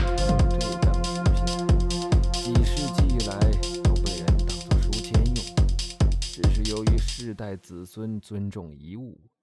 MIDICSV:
0, 0, Header, 1, 4, 480
1, 0, Start_track
1, 0, Tempo, 431655
1, 438, Time_signature, 4, 2, 24, 8
1, 9804, End_track
2, 0, Start_track
2, 0, Title_t, "Synth drone"
2, 0, Program_c, 0, 95
2, 0, Note_on_c, 0, 53, 76
2, 0, Note_on_c, 0, 65, 81
2, 4330, Note_off_c, 0, 65, 0
2, 4331, Note_off_c, 0, 53, 0
2, 9804, End_track
3, 0, Start_track
3, 0, Title_t, "Detuned saw bass"
3, 0, Program_c, 1, 39
3, 198, Note_on_c, 1, 31, 97
3, 303, Note_off_c, 1, 31, 0
3, 325, Note_on_c, 1, 31, 79
3, 418, Note_off_c, 1, 31, 0
3, 9804, End_track
4, 0, Start_track
4, 0, Title_t, "Drums"
4, 84, Note_on_c, 9, 42, 51
4, 195, Note_off_c, 9, 42, 0
4, 197, Note_on_c, 9, 46, 104
4, 308, Note_off_c, 9, 46, 0
4, 324, Note_on_c, 9, 42, 50
4, 324, Note_on_c, 9, 47, 94
4, 435, Note_off_c, 9, 42, 0
4, 435, Note_off_c, 9, 47, 0
4, 437, Note_on_c, 9, 42, 73
4, 439, Note_on_c, 9, 36, 123
4, 548, Note_off_c, 9, 42, 0
4, 550, Note_off_c, 9, 36, 0
4, 563, Note_on_c, 9, 42, 50
4, 675, Note_off_c, 9, 42, 0
4, 676, Note_on_c, 9, 46, 100
4, 787, Note_off_c, 9, 46, 0
4, 804, Note_on_c, 9, 42, 51
4, 916, Note_off_c, 9, 42, 0
4, 917, Note_on_c, 9, 42, 70
4, 919, Note_on_c, 9, 36, 117
4, 1028, Note_off_c, 9, 42, 0
4, 1030, Note_off_c, 9, 36, 0
4, 1044, Note_on_c, 9, 42, 48
4, 1155, Note_off_c, 9, 42, 0
4, 1157, Note_on_c, 9, 46, 101
4, 1268, Note_off_c, 9, 46, 0
4, 1284, Note_on_c, 9, 42, 50
4, 1395, Note_off_c, 9, 42, 0
4, 1397, Note_on_c, 9, 42, 71
4, 1399, Note_on_c, 9, 36, 115
4, 1509, Note_off_c, 9, 42, 0
4, 1510, Note_off_c, 9, 36, 0
4, 1524, Note_on_c, 9, 42, 50
4, 1635, Note_off_c, 9, 42, 0
4, 1638, Note_on_c, 9, 46, 95
4, 1701, Note_on_c, 9, 42, 57
4, 1749, Note_off_c, 9, 46, 0
4, 1765, Note_off_c, 9, 42, 0
4, 1765, Note_on_c, 9, 42, 51
4, 1877, Note_off_c, 9, 42, 0
4, 1879, Note_on_c, 9, 36, 117
4, 1879, Note_on_c, 9, 42, 80
4, 1990, Note_off_c, 9, 42, 0
4, 1991, Note_off_c, 9, 36, 0
4, 2005, Note_on_c, 9, 42, 48
4, 2116, Note_off_c, 9, 42, 0
4, 2118, Note_on_c, 9, 46, 103
4, 2230, Note_off_c, 9, 46, 0
4, 2245, Note_on_c, 9, 42, 49
4, 2357, Note_off_c, 9, 42, 0
4, 2358, Note_on_c, 9, 42, 73
4, 2359, Note_on_c, 9, 36, 123
4, 2469, Note_off_c, 9, 42, 0
4, 2471, Note_off_c, 9, 36, 0
4, 2486, Note_on_c, 9, 42, 50
4, 2597, Note_off_c, 9, 42, 0
4, 2599, Note_on_c, 9, 46, 101
4, 2710, Note_off_c, 9, 46, 0
4, 2726, Note_on_c, 9, 42, 49
4, 2837, Note_off_c, 9, 42, 0
4, 2839, Note_on_c, 9, 42, 71
4, 2840, Note_on_c, 9, 36, 112
4, 2950, Note_off_c, 9, 42, 0
4, 2951, Note_off_c, 9, 36, 0
4, 2965, Note_on_c, 9, 42, 51
4, 3076, Note_off_c, 9, 42, 0
4, 3078, Note_on_c, 9, 46, 96
4, 3189, Note_off_c, 9, 46, 0
4, 3205, Note_on_c, 9, 42, 49
4, 3316, Note_off_c, 9, 42, 0
4, 3318, Note_on_c, 9, 42, 70
4, 3320, Note_on_c, 9, 36, 113
4, 3429, Note_off_c, 9, 42, 0
4, 3431, Note_off_c, 9, 36, 0
4, 3444, Note_on_c, 9, 42, 51
4, 3556, Note_off_c, 9, 42, 0
4, 3558, Note_on_c, 9, 46, 96
4, 3621, Note_on_c, 9, 42, 56
4, 3669, Note_off_c, 9, 46, 0
4, 3685, Note_off_c, 9, 42, 0
4, 3685, Note_on_c, 9, 42, 49
4, 3796, Note_off_c, 9, 42, 0
4, 3799, Note_on_c, 9, 42, 79
4, 3800, Note_on_c, 9, 36, 115
4, 3910, Note_off_c, 9, 42, 0
4, 3911, Note_off_c, 9, 36, 0
4, 3925, Note_on_c, 9, 42, 48
4, 4036, Note_off_c, 9, 42, 0
4, 4037, Note_on_c, 9, 46, 104
4, 4149, Note_off_c, 9, 46, 0
4, 4164, Note_on_c, 9, 42, 49
4, 4275, Note_off_c, 9, 42, 0
4, 4278, Note_on_c, 9, 42, 79
4, 4280, Note_on_c, 9, 36, 119
4, 4389, Note_off_c, 9, 42, 0
4, 4391, Note_off_c, 9, 36, 0
4, 4405, Note_on_c, 9, 42, 55
4, 4516, Note_off_c, 9, 42, 0
4, 4517, Note_on_c, 9, 46, 93
4, 4629, Note_off_c, 9, 46, 0
4, 4645, Note_on_c, 9, 42, 51
4, 4756, Note_off_c, 9, 42, 0
4, 4758, Note_on_c, 9, 42, 69
4, 4760, Note_on_c, 9, 36, 115
4, 4869, Note_off_c, 9, 42, 0
4, 4871, Note_off_c, 9, 36, 0
4, 4885, Note_on_c, 9, 42, 47
4, 4997, Note_off_c, 9, 42, 0
4, 4999, Note_on_c, 9, 46, 96
4, 5110, Note_off_c, 9, 46, 0
4, 5124, Note_on_c, 9, 42, 51
4, 5235, Note_off_c, 9, 42, 0
4, 5239, Note_on_c, 9, 42, 74
4, 5240, Note_on_c, 9, 36, 109
4, 5350, Note_off_c, 9, 42, 0
4, 5351, Note_off_c, 9, 36, 0
4, 5367, Note_on_c, 9, 42, 52
4, 5478, Note_off_c, 9, 42, 0
4, 5478, Note_on_c, 9, 46, 92
4, 5543, Note_on_c, 9, 42, 59
4, 5590, Note_off_c, 9, 46, 0
4, 5606, Note_off_c, 9, 42, 0
4, 5606, Note_on_c, 9, 42, 53
4, 5717, Note_off_c, 9, 42, 0
4, 5719, Note_on_c, 9, 36, 112
4, 5719, Note_on_c, 9, 42, 78
4, 5830, Note_off_c, 9, 42, 0
4, 5831, Note_off_c, 9, 36, 0
4, 5845, Note_on_c, 9, 42, 48
4, 5957, Note_off_c, 9, 42, 0
4, 5958, Note_on_c, 9, 46, 92
4, 6069, Note_off_c, 9, 46, 0
4, 6085, Note_on_c, 9, 42, 50
4, 6196, Note_off_c, 9, 42, 0
4, 6198, Note_on_c, 9, 42, 84
4, 6199, Note_on_c, 9, 36, 117
4, 6309, Note_off_c, 9, 42, 0
4, 6310, Note_off_c, 9, 36, 0
4, 6324, Note_on_c, 9, 42, 54
4, 6436, Note_off_c, 9, 42, 0
4, 6437, Note_on_c, 9, 46, 98
4, 6549, Note_off_c, 9, 46, 0
4, 6564, Note_on_c, 9, 42, 52
4, 6675, Note_off_c, 9, 42, 0
4, 6676, Note_on_c, 9, 42, 76
4, 6679, Note_on_c, 9, 36, 108
4, 6787, Note_off_c, 9, 42, 0
4, 6790, Note_off_c, 9, 36, 0
4, 6803, Note_on_c, 9, 42, 52
4, 6914, Note_off_c, 9, 42, 0
4, 6917, Note_on_c, 9, 46, 98
4, 7028, Note_off_c, 9, 46, 0
4, 7044, Note_on_c, 9, 42, 52
4, 7156, Note_off_c, 9, 42, 0
4, 7157, Note_on_c, 9, 42, 80
4, 7159, Note_on_c, 9, 36, 115
4, 7268, Note_off_c, 9, 42, 0
4, 7270, Note_off_c, 9, 36, 0
4, 7284, Note_on_c, 9, 42, 56
4, 7395, Note_off_c, 9, 42, 0
4, 7397, Note_on_c, 9, 46, 96
4, 7460, Note_on_c, 9, 42, 58
4, 7508, Note_off_c, 9, 46, 0
4, 7523, Note_off_c, 9, 42, 0
4, 7523, Note_on_c, 9, 42, 52
4, 7635, Note_off_c, 9, 42, 0
4, 7637, Note_on_c, 9, 42, 81
4, 7639, Note_on_c, 9, 36, 109
4, 7748, Note_off_c, 9, 42, 0
4, 7750, Note_off_c, 9, 36, 0
4, 7763, Note_on_c, 9, 42, 52
4, 7875, Note_off_c, 9, 42, 0
4, 7876, Note_on_c, 9, 46, 93
4, 7987, Note_off_c, 9, 46, 0
4, 8004, Note_on_c, 9, 42, 49
4, 8115, Note_off_c, 9, 42, 0
4, 9804, End_track
0, 0, End_of_file